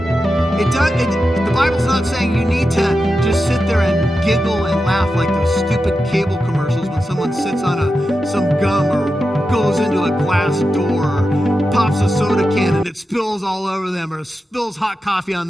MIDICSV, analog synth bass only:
0, 0, Header, 1, 2, 480
1, 0, Start_track
1, 0, Tempo, 560748
1, 204, Time_signature, 4, 2, 24, 8
1, 10984, End_track
2, 0, Start_track
2, 0, Title_t, "Analog synth bass"
2, 0, Program_c, 0, 38
2, 85, Note_on_c, 0, 47, 72
2, 165, Note_off_c, 0, 47, 0
2, 206, Note_on_c, 0, 55, 81
2, 319, Note_off_c, 0, 55, 0
2, 327, Note_on_c, 0, 40, 98
2, 405, Note_off_c, 0, 40, 0
2, 447, Note_on_c, 0, 55, 73
2, 559, Note_off_c, 0, 55, 0
2, 566, Note_on_c, 0, 47, 96
2, 613, Note_off_c, 0, 47, 0
2, 686, Note_on_c, 0, 40, 99
2, 733, Note_off_c, 0, 40, 0
2, 807, Note_on_c, 0, 47, 75
2, 886, Note_off_c, 0, 47, 0
2, 927, Note_on_c, 0, 55, 76
2, 1039, Note_off_c, 0, 55, 0
2, 1048, Note_on_c, 0, 40, 98
2, 1126, Note_off_c, 0, 40, 0
2, 1168, Note_on_c, 0, 55, 79
2, 1280, Note_off_c, 0, 55, 0
2, 1286, Note_on_c, 0, 47, 97
2, 1333, Note_off_c, 0, 47, 0
2, 1407, Note_on_c, 0, 40, 99
2, 1453, Note_off_c, 0, 40, 0
2, 1527, Note_on_c, 0, 47, 71
2, 1605, Note_off_c, 0, 47, 0
2, 1647, Note_on_c, 0, 55, 81
2, 1759, Note_off_c, 0, 55, 0
2, 1768, Note_on_c, 0, 40, 95
2, 1846, Note_off_c, 0, 40, 0
2, 1886, Note_on_c, 0, 55, 72
2, 1999, Note_off_c, 0, 55, 0
2, 2005, Note_on_c, 0, 47, 98
2, 2053, Note_off_c, 0, 47, 0
2, 2124, Note_on_c, 0, 40, 102
2, 2172, Note_off_c, 0, 40, 0
2, 2244, Note_on_c, 0, 47, 75
2, 2324, Note_off_c, 0, 47, 0
2, 2365, Note_on_c, 0, 55, 74
2, 2478, Note_off_c, 0, 55, 0
2, 2484, Note_on_c, 0, 40, 102
2, 2564, Note_off_c, 0, 40, 0
2, 2604, Note_on_c, 0, 55, 85
2, 2718, Note_off_c, 0, 55, 0
2, 2722, Note_on_c, 0, 47, 103
2, 2771, Note_off_c, 0, 47, 0
2, 2843, Note_on_c, 0, 40, 98
2, 2891, Note_off_c, 0, 40, 0
2, 2963, Note_on_c, 0, 47, 74
2, 3044, Note_off_c, 0, 47, 0
2, 3084, Note_on_c, 0, 55, 83
2, 3198, Note_off_c, 0, 55, 0
2, 3204, Note_on_c, 0, 40, 99
2, 3284, Note_off_c, 0, 40, 0
2, 3325, Note_on_c, 0, 55, 75
2, 3438, Note_off_c, 0, 55, 0
2, 3446, Note_on_c, 0, 47, 96
2, 3493, Note_off_c, 0, 47, 0
2, 3563, Note_on_c, 0, 40, 97
2, 3612, Note_off_c, 0, 40, 0
2, 3683, Note_on_c, 0, 47, 74
2, 3763, Note_off_c, 0, 47, 0
2, 3805, Note_on_c, 0, 55, 71
2, 3918, Note_off_c, 0, 55, 0
2, 3922, Note_on_c, 0, 40, 90
2, 4003, Note_off_c, 0, 40, 0
2, 4043, Note_on_c, 0, 55, 79
2, 4157, Note_off_c, 0, 55, 0
2, 4163, Note_on_c, 0, 47, 95
2, 4212, Note_off_c, 0, 47, 0
2, 4282, Note_on_c, 0, 40, 99
2, 4331, Note_off_c, 0, 40, 0
2, 4402, Note_on_c, 0, 47, 78
2, 4483, Note_off_c, 0, 47, 0
2, 4523, Note_on_c, 0, 55, 85
2, 4637, Note_off_c, 0, 55, 0
2, 4642, Note_on_c, 0, 40, 99
2, 4723, Note_off_c, 0, 40, 0
2, 4764, Note_on_c, 0, 55, 78
2, 4878, Note_off_c, 0, 55, 0
2, 4882, Note_on_c, 0, 47, 95
2, 4931, Note_off_c, 0, 47, 0
2, 5003, Note_on_c, 0, 40, 99
2, 5051, Note_off_c, 0, 40, 0
2, 5123, Note_on_c, 0, 47, 71
2, 5204, Note_off_c, 0, 47, 0
2, 5243, Note_on_c, 0, 52, 100
2, 5323, Note_off_c, 0, 52, 0
2, 5362, Note_on_c, 0, 43, 74
2, 5443, Note_off_c, 0, 43, 0
2, 5481, Note_on_c, 0, 47, 81
2, 5596, Note_off_c, 0, 47, 0
2, 5603, Note_on_c, 0, 50, 101
2, 5684, Note_off_c, 0, 50, 0
2, 5722, Note_on_c, 0, 47, 95
2, 5803, Note_off_c, 0, 47, 0
2, 5841, Note_on_c, 0, 55, 72
2, 5923, Note_off_c, 0, 55, 0
2, 5962, Note_on_c, 0, 43, 102
2, 6011, Note_off_c, 0, 43, 0
2, 6083, Note_on_c, 0, 50, 71
2, 6164, Note_off_c, 0, 50, 0
2, 6202, Note_on_c, 0, 59, 75
2, 6317, Note_off_c, 0, 59, 0
2, 6321, Note_on_c, 0, 62, 75
2, 6436, Note_off_c, 0, 62, 0
2, 6442, Note_on_c, 0, 59, 86
2, 6557, Note_off_c, 0, 59, 0
2, 6562, Note_on_c, 0, 50, 100
2, 6611, Note_off_c, 0, 50, 0
2, 6682, Note_on_c, 0, 43, 98
2, 6731, Note_off_c, 0, 43, 0
2, 6801, Note_on_c, 0, 50, 71
2, 6883, Note_off_c, 0, 50, 0
2, 6922, Note_on_c, 0, 59, 84
2, 7037, Note_off_c, 0, 59, 0
2, 7041, Note_on_c, 0, 62, 74
2, 7156, Note_off_c, 0, 62, 0
2, 7162, Note_on_c, 0, 59, 74
2, 7277, Note_off_c, 0, 59, 0
2, 7281, Note_on_c, 0, 50, 103
2, 7331, Note_off_c, 0, 50, 0
2, 7402, Note_on_c, 0, 43, 102
2, 7451, Note_off_c, 0, 43, 0
2, 7522, Note_on_c, 0, 50, 77
2, 7603, Note_off_c, 0, 50, 0
2, 7643, Note_on_c, 0, 59, 74
2, 7757, Note_off_c, 0, 59, 0
2, 7764, Note_on_c, 0, 62, 69
2, 7878, Note_off_c, 0, 62, 0
2, 7884, Note_on_c, 0, 59, 78
2, 7998, Note_off_c, 0, 59, 0
2, 8005, Note_on_c, 0, 50, 97
2, 8052, Note_off_c, 0, 50, 0
2, 8124, Note_on_c, 0, 43, 101
2, 8172, Note_off_c, 0, 43, 0
2, 8244, Note_on_c, 0, 50, 73
2, 8324, Note_off_c, 0, 50, 0
2, 8365, Note_on_c, 0, 59, 85
2, 8478, Note_off_c, 0, 59, 0
2, 8485, Note_on_c, 0, 62, 76
2, 8598, Note_off_c, 0, 62, 0
2, 8605, Note_on_c, 0, 59, 79
2, 8718, Note_off_c, 0, 59, 0
2, 8723, Note_on_c, 0, 50, 93
2, 8772, Note_off_c, 0, 50, 0
2, 8842, Note_on_c, 0, 43, 101
2, 8891, Note_off_c, 0, 43, 0
2, 8963, Note_on_c, 0, 50, 74
2, 9044, Note_off_c, 0, 50, 0
2, 9083, Note_on_c, 0, 59, 77
2, 9197, Note_off_c, 0, 59, 0
2, 9204, Note_on_c, 0, 62, 72
2, 9318, Note_off_c, 0, 62, 0
2, 9324, Note_on_c, 0, 59, 78
2, 9438, Note_off_c, 0, 59, 0
2, 9444, Note_on_c, 0, 50, 100
2, 9492, Note_off_c, 0, 50, 0
2, 9565, Note_on_c, 0, 43, 95
2, 9613, Note_off_c, 0, 43, 0
2, 9686, Note_on_c, 0, 50, 73
2, 9765, Note_off_c, 0, 50, 0
2, 9806, Note_on_c, 0, 59, 82
2, 9919, Note_off_c, 0, 59, 0
2, 9925, Note_on_c, 0, 62, 75
2, 10038, Note_off_c, 0, 62, 0
2, 10044, Note_on_c, 0, 59, 76
2, 10158, Note_off_c, 0, 59, 0
2, 10164, Note_on_c, 0, 50, 94
2, 10212, Note_off_c, 0, 50, 0
2, 10283, Note_on_c, 0, 43, 105
2, 10331, Note_off_c, 0, 43, 0
2, 10404, Note_on_c, 0, 50, 73
2, 10484, Note_off_c, 0, 50, 0
2, 10525, Note_on_c, 0, 59, 77
2, 10638, Note_off_c, 0, 59, 0
2, 10643, Note_on_c, 0, 62, 71
2, 10757, Note_off_c, 0, 62, 0
2, 10764, Note_on_c, 0, 59, 84
2, 10878, Note_off_c, 0, 59, 0
2, 10882, Note_on_c, 0, 50, 100
2, 10931, Note_off_c, 0, 50, 0
2, 10984, End_track
0, 0, End_of_file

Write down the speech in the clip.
It does, it, the Bible's not saying you need to just sit there and giggle and laugh like those stupid cable commercials when someone sits on a, some gum or goes into a glass door or pops a soda can and it spills all over them or spills hot coffee on